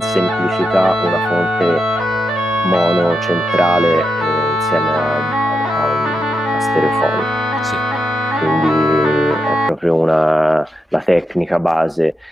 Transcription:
Already playing: A2 A3 E5
0.29 F#5 A5
0.51 E5
0.61 F#5 A5
0.70 E5
0.84 D5 E5
1.06 A5
1.25 F#5
1.61 E5
1.69 F#5
1.76 E5
1.96 B4 F#5
2.29 D5
2.36 C#5
2.74 E5
2.99 F#5
3.04 E5
3.10 D5
3.48 C#5
3.99 B4 E5
4.21 A4
4.97 B3
5.32 C#4
5.66 E4 F#4
6.05 D4
6.14 E4
6.22 D4
6.33 E4
6.37 D4
6.46 C#4
7.01 A3
7.18 B3
7.52 C#4
7.57 B3
7.92 B3 C#4
8.31 C#4
8.37 D4
8.46 C#4
8.64 F#4
8.68 E4
9.05 D4
9.31 D4 E4
9.44 C#4

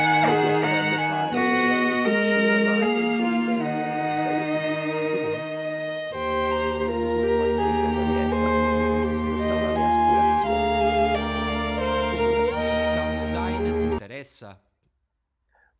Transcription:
Already playing: D#3 F#5 G#5 F#6
0.28 G#4 F#5
0.63 F#5 A#5 F#6
0.98 G#5
1.32 B3 F#4 F#5 D#6
1.70 D#5
2.05 G#3 A#4 F6
2.81 A#3 G#4 F5
3.21 F4
3.62 D#3 D#4 F#5 D#6
4.46 D#5
4.89 A#4
5.34 D#5
6.14 D#2 G4 C5 G5
6.51 A#5
6.81 C5
6.87 F4 A#4 A#5
7.23 G4
7.58 G#4
7.95 G4
8.31 G#4 C5 G#5
8.67 G#4
9.03 G4 C6
9.40 D#5
9.76 F4 G#5 C6
10.14 G4
10.47 D2 G#4 F5 A#5
10.80 G#5
11.14 A#4 D5 G5
11.48 F5
11.81 C5
12.17 A#4
12.54 D#2 D#5 G5
13.24 A#4 G5
13.58 G#4
13.92 G4 A#5

